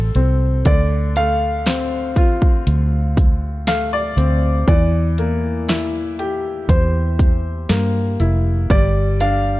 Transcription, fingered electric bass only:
0.00 0.12 A1 medium
0.15 0.62 C2 medium
0.66 2.63 D2 medium
2.67 4.13 D2 medium
4.17 4.64 D2 medium
4.68 6.65 E2 loud
6.69 7.65 E2 medium
7.70 8.16 G2 medium
8.20 8.67 F1 medium
8.70 9.60 G1 loud

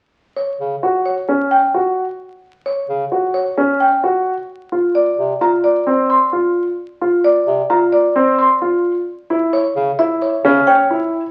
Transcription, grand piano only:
0.83 1.13 F#4 soft
1.29 1.58 C#4 medium
1.74 2.04 F#4 soft
3.12 3.42 F#4 soft
3.58 3.87 C#4 medium
4.04 4.33 F#4 soft
4.72 5.02 F4 soft
5.41 5.71 F4 soft
5.87 6.16 C4 medium
6.33 6.62 F4 soft
7.01 7.31 F4 medium
7.70 8.00 F4 medium
8.16 8.45 C4 medium
8.62 8.91 F4 medium
9.30 9.60 E4 medium
9.99 10.29 E4 medium
10.45 10.74 C#4 medium
10.67 10.97 C#5 medium
10.90 11.20 E4 medium

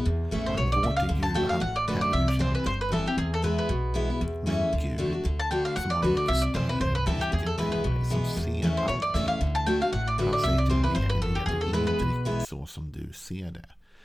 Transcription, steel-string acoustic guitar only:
0.05 0.55 E2 loud
0.31 0.56 E3 medium
0.31 0.57 A3 loud
0.31 0.57 C#4 medium
0.31 0.57 E4 loud
0.58 0.82 B2 medium
0.84 1.08 C#3 medium
1.09 1.33 D3 medium
1.34 1.60 D3 medium
1.34 1.60 A3 medium
1.34 1.61 D4 medium
1.34 1.61 F#4 medium
1.60 2.10 A2 medium
1.88 2.12 D3 medium
1.88 2.12 A3 medium
1.88 2.13 D4 loud
1.88 2.13 F#4 medium
2.13 2.63 C3 medium
2.39 2.64 E3 medium
2.39 2.64 G3 medium
2.39 2.64 C4 medium
2.39 2.65 E4 medium
2.66 3.15 G2 medium
2.92 3.05 E3 medium
2.92 3.05 G3 medium
2.92 3.06 C4 medium
2.92 3.05 E4 loud
3.06 3.18 C4 medium
3.06 3.17 E4 medium
3.18 3.67 E2 medium
3.42 3.68 E3 medium
3.42 3.68 G#3 medium
3.42 3.68 B3 medium
3.42 3.69 E4 loud
3.69 4.19 B2 medium
3.94 4.08 E3 medium
3.94 4.09 G#3 medium
3.94 4.09 B3 loud
3.94 4.09 E4 loud
4.10 4.21 B3 soft
4.10 4.21 E4 medium
4.21 4.71 E2 medium
4.46 4.71 E3 medium
4.46 4.72 A3 medium
4.46 4.72 C#4 loud
4.46 4.72 E4 medium
4.73 4.97 D3 medium
4.98 5.12 D3 medium
4.98 5.12 A3 medium
4.98 5.13 D4 medium
4.98 5.12 F#4 medium
5.13 5.25 D4 soft
5.13 5.24 F#4 medium
5.25 5.50 D3 medium
5.51 5.76 D3 medium
5.51 5.76 A3 medium
5.51 5.76 D4 loud
5.51 5.76 F#4 medium
5.76 6.26 A2 medium
6.03 6.27 D3 medium
6.03 6.28 A3 medium
6.03 6.28 D4 medium
6.03 6.28 F#4 loud
6.29 6.78 C3 medium
6.54 6.68 E3 medium
6.54 6.68 G3 medium
6.54 6.69 C4 medium
6.54 6.68 E4 loud
6.69 6.81 C4 soft
6.69 6.80 E4 medium
6.81 7.30 G2 medium
7.06 7.31 E3 medium
7.06 7.31 G3 medium
7.06 7.32 C4 loud
7.06 7.32 E4 loud
7.32 7.82 E2 medium
7.58 7.83 E3 medium
7.58 7.83 G#3 medium
7.58 7.83 B3 medium
7.58 7.84 E4 loud
7.84 8.34 B2 medium
8.10 8.35 E3 medium
8.10 8.35 G#3 medium
8.10 8.36 B3 medium
8.10 8.36 E4 medium
8.37 8.86 E2 medium
8.62 8.87 E3 medium
8.62 8.88 A3 medium
8.62 8.88 C#4 medium
8.62 8.88 E4 loud
8.89 9.13 E3 medium
9.15 9.39 E3 medium
9.15 9.39 A3 loud
9.15 9.40 C#4 medium
9.15 9.40 E4 loud
9.41 9.65 D3 loud
9.67 9.80 D3 medium
9.67 9.80 A3 loud
9.67 9.81 D4 medium
9.67 9.80 F#4 loud
9.81 9.93 D4 medium
9.81 9.92 F#4 medium
9.93 10.42 A2 medium
10.18 10.43 D3 medium
10.18 10.43 A3 medium
10.18 10.43 D4 loud
10.18 10.44 F#4 medium
10.44 10.93 C3 medium
10.69 10.83 E3 medium
10.69 10.84 G3 medium
10.69 10.84 C4 medium
10.69 10.83 E4 medium
10.84 10.96 C4 soft
10.84 10.95 E4 medium
10.96 11.20 G2 medium
11.22 11.46 F#2 medium
11.48 11.98 E2 loud
11.73 11.98 E3 medium
11.73 11.99 G#3 loud
11.73 11.99 B3 medium
11.73 11.99 E4 medium
11.99 12.45 B2 medium
12.25 12.45 E3 medium
12.25 12.45 G#3 medium
12.25 12.45 B3 medium
12.25 12.45 E4 loud

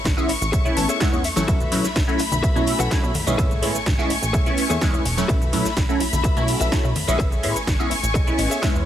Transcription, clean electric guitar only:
0.29 muted clean electric guitar stroke soft
0.52 0.71 G#4 medium
0.52 0.71 A4 medium
0.52 0.71 C#5 medium
0.52 0.71 E5 loud
0.77 0.89 A5 medium
0.88 1.00 G#4 medium
0.88 1.01 A4 medium
0.88 1.01 C#5 medium
0.88 1.00 E5 loud
1.01 1.23 F#5 medium
1.13 muted clean electric guitar stroke medium
1.24 1.27 E5 medium
1.24 muted clean electric guitar stroke soft
1.48 1.84 F#4 loud
1.48 1.84 A4 loud
1.48 1.85 B4 medium
1.48 1.85 E5 loud
2.19 muted clean electric guitar stroke soft
2.43 2.61 F#4 medium
2.43 2.61 A4 medium
2.43 2.62 B4 medium
2.43 2.62 E5 loud
2.79 2.91 F#4 medium
2.79 2.91 A4 medium
2.79 2.91 B4 medium
2.79 2.91 F#5 medium
3.03 muted clean electric guitar stroke medium
3.14 muted clean electric guitar stroke soft
3.38 3.75 G#4 loud
3.38 3.75 A4 medium
3.38 3.75 C#5 loud
3.38 3.75 E5 loud
4.10 muted clean electric guitar stroke soft
4.33 4.52 G#4 medium
4.33 4.52 A4 medium
4.33 4.52 C#5 medium
4.33 4.52 E5 medium
4.70 4.81 G#4 medium
4.70 4.82 A4 medium
4.70 4.82 C#5 medium
4.70 4.82 E5 medium
4.93 muted clean electric guitar stroke medium
5.05 muted clean electric guitar stroke soft
5.28 5.65 F#4 loud
5.28 5.65 A4 loud
5.28 5.65 B4 loud
5.28 5.66 E5 loud
6.00 muted clean electric guitar stroke soft
6.24 6.42 F#4 medium
6.24 6.42 A4 medium
6.24 6.43 B4 medium
6.24 6.43 E5 medium
6.60 6.72 F#4 medium
6.60 6.72 A4 medium
6.60 6.72 B4 medium
6.60 6.72 E5 medium
6.83 muted clean electric guitar stroke medium
6.95 muted clean electric guitar stroke soft
7.19 7.55 G#4 loud
7.19 7.56 A4 loud
7.19 7.56 C#5 loud
7.19 7.56 E5 loud
7.90 muted clean electric guitar stroke soft
8.14 8.33 G#4 medium
8.14 8.33 A4 medium
8.14 8.33 C#5 medium
8.14 8.33 D#5 medium
8.39 8.50 D#5 medium
8.50 8.62 G#4 medium
8.50 8.62 A4 medium
8.50 8.62 C#5 medium
8.50 8.61 E5 loud
8.74 muted clean electric guitar stroke medium

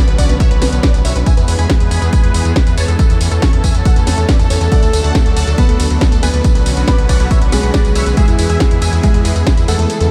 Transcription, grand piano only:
4.72 5.49 A3 medium
4.72 5.49 A4 loud
5.58 6.14 B3 medium
5.58 6.14 B4 medium
6.23 6.79 B3 medium
6.23 6.79 B4 medium
6.88 7.44 B3 medium
6.88 7.44 B4 loud
7.52 8.08 G#3 medium
7.52 8.08 G#4 medium
8.17 8.95 G#3 medium
8.17 8.95 G#4 loud
9.04 9.60 G#3 medium
9.04 9.60 G#4 loud
9.68 10.11 A3 medium
9.68 10.11 A4 medium

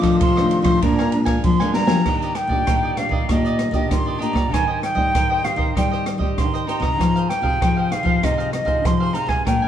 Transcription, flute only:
0.00 0.17 D6 loud
0.22 0.60 C6 medium
0.64 0.82 C6 medium
0.84 1.19 A#5 medium
1.44 1.73 C6 medium
1.74 2.38 A#5 loud
2.36 2.99 G5 medium
2.98 3.29 F5 medium
3.30 3.93 D#5 medium
3.92 4.21 C6 medium
4.22 4.55 A#5 medium
4.53 4.82 G#5 medium
4.83 5.46 G5 medium
5.45 5.76 F5 medium
5.77 6.09 G5 medium
6.39 6.69 C6 medium
6.68 7.31 A#5 medium
7.29 7.93 G5 medium
7.92 8.26 F5 medium
8.24 8.53 D#5 medium
8.54 8.88 D#5 medium
8.86 9.16 C6 medium
9.14 9.30 A#5 medium
9.29 9.46 G#5 medium
9.47 9.68 G5 medium

